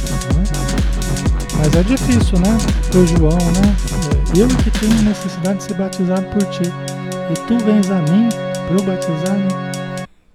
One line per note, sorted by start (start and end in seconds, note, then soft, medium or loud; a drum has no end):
0.00 5.03 C#3 medium
0.00 5.03 F#3 medium
0.00 5.03 F#4 medium
0.00 1.22 C#5 medium
0.07 0.19 F#1 medium
0.07 open hi-hat loud
0.21 closed hi-hat medium
0.21 shekere medium
0.30 kick loud
0.30 shekere medium
0.45 0.67 F#1 loud
0.45 closed hi-hat soft
0.45 shekere soft
0.54 open hi-hat loud
0.68 0.90 F#1 loud
0.68 snare soft
0.68 closed hi-hat medium
0.68 shekere medium
0.78 kick loud
0.78 snare loud
0.78 shekere medium
0.93 1.14 F#1 loud
0.93 closed hi-hat medium
0.93 shekere soft
1.02 open hi-hat medium
1.17 closed hi-hat medium
1.17 shekere medium
1.26 1.48 F#1 medium
1.26 5.03 B4 medium
1.26 kick loud
1.26 shekere medium
1.40 closed hi-hat medium
1.40 shekere soft
1.49 1.72 F#1 loud
1.49 open hi-hat loud
1.64 closed hi-hat medium
1.64 shekere medium
1.73 1.96 F#1 loud
1.73 kick loud
1.73 snare loud
1.73 shekere medium
1.88 closed hi-hat soft
1.88 shekere soft
1.97 2.09 F#1 medium
1.97 open hi-hat loud
2.11 2.19 F#2 loud
2.11 closed hi-hat medium
2.11 shekere medium
2.21 2.57 A1 loud
2.21 kick loud
2.21 shekere medium
2.35 closed hi-hat soft
2.35 shekere soft
2.45 open hi-hat loud
2.59 2.81 F#1 loud
2.59 closed hi-hat medium
2.59 shekere medium
2.68 kick loud
2.68 snare loud
2.68 shekere medium
2.83 3.05 F#1 medium
2.83 closed hi-hat medium
2.83 shekere soft
2.92 open hi-hat medium
3.07 3.28 F#1 medium
3.07 closed hi-hat medium
3.07 shekere medium
3.16 kick loud
3.16 shekere medium
3.31 3.52 F#1 loud
3.31 closed hi-hat medium
3.31 shekere soft
3.40 open hi-hat loud
3.54 3.86 F#1 loud
3.54 closed hi-hat medium
3.54 shekere medium
3.63 kick loud
3.63 snare loud
3.63 shekere medium
3.78 open hi-hat medium
3.78 shekere soft
3.88 4.00 F#1 medium
3.88 open hi-hat loud
4.02 closed hi-hat medium
4.02 shekere medium
4.11 kick loud
4.11 shekere medium
4.26 4.58 F#1 medium
4.26 closed hi-hat soft
4.26 shekere soft
4.35 open hi-hat loud
4.50 snare soft
4.50 closed hi-hat medium
4.50 shekere medium
4.59 kick loud
4.59 snare medium
4.59 shekere medium
4.74 snare medium
4.74 closed hi-hat medium
4.74 shekere soft
4.83 5.05 F#1 medium
4.83 open hi-hat loud
4.91 snare loud
4.97 closed hi-hat medium
4.97 shekere medium
5.07 10.06 C#3 medium
5.07 10.06 F#3 medium
5.07 10.06 F#4 medium
5.07 10.06 C#5 medium
5.21 closed hi-hat soft
5.45 closed hi-hat medium
5.69 closed hi-hat soft
5.93 closed hi-hat medium
6.17 closed hi-hat soft
6.40 closed hi-hat medium
6.64 closed hi-hat medium
6.88 closed hi-hat medium
7.12 closed hi-hat soft
7.36 closed hi-hat medium
7.59 closed hi-hat soft
7.83 closed hi-hat medium
8.07 closed hi-hat soft
8.31 closed hi-hat medium
8.55 closed hi-hat soft
8.78 closed hi-hat medium
9.02 closed hi-hat soft
9.26 closed hi-hat medium
9.50 closed hi-hat soft
9.74 closed hi-hat medium
9.97 closed hi-hat soft